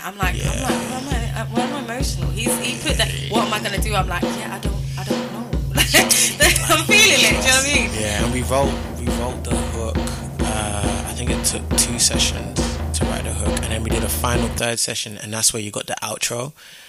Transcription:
0.23 kick loud
0.23 open hi-hat soft
0.45 kick medium
0.68 snare loud
0.68 open hi-hat soft
1.11 kick loud
1.11 open hi-hat soft
1.55 snare loud
1.55 open hi-hat soft
2.00 kick loud
2.00 open hi-hat soft
2.22 kick medium
2.45 snare loud
2.45 open hi-hat medium
2.89 kick loud
2.89 open hi-hat soft
3.34 snare loud
3.34 open hi-hat soft
3.77 kick loud
3.77 open hi-hat soft
3.99 kick medium
4.21 snare loud
4.21 open hi-hat soft
4.64 kick loud
4.64 open hi-hat medium
5.09 snare loud
5.09 open hi-hat medium
5.53 kick loud
5.53 open hi-hat soft
5.75 kick medium
5.97 snare loud
5.97 open hi-hat soft
6.42 kick loud
6.42 open hi-hat soft
6.87 snare loud
6.87 open hi-hat soft
7.10 snare medium
7.21 snare medium
7.30 kick medium
7.30 snare loud
7.30 floor tom medium
7.52 floor tom medium
7.73 kick loud
7.73 snare loud
7.73 floor tom medium
7.96 floor tom medium
8.19 kick loud
8.19 snare loud
8.19 floor tom medium
8.42 floor tom medium
8.63 kick loud
8.63 snare loud
8.63 floor tom medium
8.85 floor tom medium
9.06 kick medium
9.06 snare loud
9.06 floor tom medium
9.30 floor tom medium
9.51 kick loud
9.51 snare loud
9.51 floor tom medium
9.74 floor tom medium
9.95 kick loud
9.95 snare loud
9.95 floor tom medium
10.18 floor tom medium
10.39 kick loud
10.39 snare loud
10.39 floor tom medium
10.63 floor tom medium
10.83 kick loud
10.83 snare loud
10.83 floor tom medium
11.05 floor tom medium
11.27 kick loud
11.27 snare loud
11.27 floor tom medium
11.50 floor tom medium
11.71 kick loud
11.71 snare loud
11.71 floor tom medium
11.93 floor tom medium
12.13 kick loud
12.13 snare loud
12.13 floor tom medium
12.36 floor tom medium
12.57 kick loud
12.57 snare loud
12.57 floor tom medium
12.80 floor tom medium
13.01 kick loud
13.01 snare loud
13.01 floor tom medium
13.23 floor tom medium
13.46 kick loud
13.46 snare loud
13.46 floor tom medium
13.68 floor tom medium
13.90 kick loud
13.90 snare loud
13.90 floor tom medium
14.13 floor tom medium
14.34 kick loud
14.34 snare medium
14.34 floor tom medium

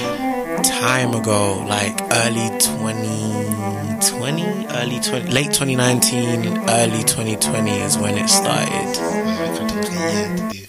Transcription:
0.04 0.18 D4 medium
0.18 0.32 C4 medium
0.32 0.46 B3 medium
0.46 0.60 E3 medium
0.60 0.74 C4 medium
0.73 0.88 B3 soft
0.87 1.01 D4 medium
1.01 1.15 C2 medium
1.16 1.29 A3 soft
1.31 1.43 B3 soft
1.43 1.56 E3 soft
1.56 1.69 C2 soft
1.70 1.83 B3 soft
1.81 1.95 A3 soft
1.96 2.09 G3 soft
2.08 2.22 E3 medium
2.22 2.36 A3 soft
2.35 2.50 G3 soft
2.51 2.65 B3 soft
2.64 2.78 D2 medium
2.81 2.93 A3 soft
2.94 3.07 B3 soft
3.07 3.20 D3 soft
3.20 3.33 D2 soft
3.32 3.45 B3 soft
3.46 3.59 A3 soft
3.59 3.72 G3 medium
3.73 3.86 D3 medium
3.86 3.99 A3 soft
3.99 4.12 G3 soft
4.12 4.25 B3 soft
4.27 4.39 D2 medium
4.41 4.53 G#3 soft
4.54 4.66 A3 soft
4.66 4.79 D3 soft
4.78 4.91 D2 soft
4.92 5.05 A3 soft
5.05 5.17 G#3 soft
5.17 5.30 F3 medium
5.30 5.43 D3 medium
5.44 5.57 G#3 soft
5.58 5.71 F3 soft
5.71 5.84 A3 medium
5.85 5.98 C2 medium
6.00 6.12 A3 soft
6.13 6.25 B3 medium
6.25 6.38 E3 medium
6.38 6.51 F3 medium
6.50 6.63 A3 medium
6.63 6.76 G3 medium
6.78 6.90 F3 medium
6.90 7.02 D3 medium
7.01 7.15 B2 medium
7.16 7.28 G2 medium
7.28 7.41 E2 medium
7.41 7.54 D2 medium
7.55 7.67 A3 medium
7.68 7.80 B3 medium
7.81 7.93 D3 medium
7.92 8.06 D2 medium
8.06 8.19 B3 medium
8.17 8.31 A3 medium
8.31 8.44 G3 medium
8.43 8.57 D3 medium
8.58 8.71 A3 medium
8.71 8.84 G3 medium
8.84 8.98 B3 medium
8.97 9.11 E2 medium
9.13 9.25 G#3 medium
9.24 9.37 A3 medium
9.38 9.50 E3 medium
9.49 9.62 E2 medium
9.61 9.75 A3 medium
9.74 9.88 G#3 medium
9.88 10.01 F3 medium
9.99 10.13 E3 medium
10.13 10.27 G#3 medium
10.26 10.40 F3 medium
10.39 10.52 A3 medium

